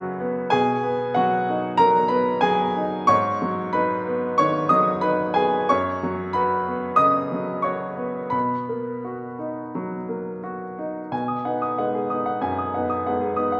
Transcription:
upright piano
Already playing: F#2 C#3 F#3 B3 F#4 B4 B5
0.20 B3
0.50 B2 G#4 G#5
0.83 B3
1.14 F#3 F#4 F#5
1.49 D#4
1.77 F#3 A#4 A#5
2.08 B3 B4 B5
2.41 F#3 G#4 G#5
2.76 D#4
3.07 G#2 C#5 C#6
3.42 F#3
3.73 D#4 B4 B5
4.07 B3
4.38 D#3 C#5 C#6
4.69 F#3 D#5 D#6
5.01 D#4 B4 B5
5.34 B3 G#4 G#5
5.69 F#2 C#5 C#6
6.03 F#3
6.33 F#4 B4 B5
6.67 B3
6.96 C#3 D#5 D#6
7.32 F#3
7.62 F#4 C#5 C#6
7.97 B3
8.30 B2 B3 B5
8.69 A#3
9.04 F#4
9.39 D#4
9.75 F#3
10.08 A#3
10.44 F#4
10.79 D#4
11.11 B2 G#5
11.28 D#6
11.45 B3 D#4 F#5
11.62 D#6
11.78 G#3 B3 D#4 F#5
11.95 G#4
12.10 B3 D#4 D#6
12.26 F#5
12.41 F#2 G#5
12.58 D#6
12.74 B3 D#4 F#5
12.90 D#6
13.06 G#3 B3 D#4 F#5
13.21 G#4
13.36 B3 D#4 D#6
13.52 F#5

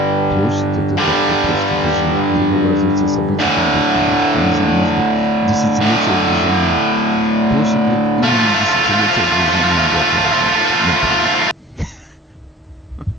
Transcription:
overdriven electric guitar
Already playing: G2 D3 G3
0.97 G2 D3 G3
3.39 D2 A2 D3
5.81 D2 A2 D3
8.23 A3 F4
8.30 A3 F4
8.39 A3 F4
8.47 A3 F4
8.54 A3 F4
8.62 A3 F4
8.69 A3 F4
8.77 A3 F4
8.84 A3 F4
8.92 A3 F4
9.00 A3 F4
9.08 A3 F4
9.15 A3 F4
9.23 A3 F4
9.32 A3 F4
9.39 A3 F4
9.47 A3 F4
9.54 A3 F4
9.62 A3 F4
9.70 A3 F4
9.78 A3 F4
9.86 A3 F4
9.94 A3 F4
10.02 A3 F4
10.09 A3 F4
10.17 A3 F4
10.25 A3 F4
10.32 A3 F4
10.40 A3 F4
10.48 A3 F4
10.55 A3 F4
10.65 A3 F4
10.73 A3 F4
10.80 A3 F4
10.88 A3 F4
10.96 A3 F4
11.03 A3 F4
11.11 A3 F4
11.19 A3 F4
11.26 A3 F4
11.33 A3 F4
11.41 A3 F4
11.48 A3

